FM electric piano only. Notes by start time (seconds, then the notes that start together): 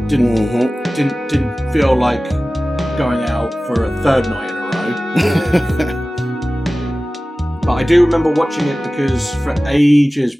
Already playing: G#3 B3 D#4 F#4 A#4
1.81 E3 G#3 C#4 D#4 B4
3.74 G#3 C#4 E4 F#4 A#4
5.68 B3 C#4 D#4 F#4 A#4
7.61 G#3 B3 D#4 F#4 A#4
9.55 E3 G#3 C#4 D#4 B4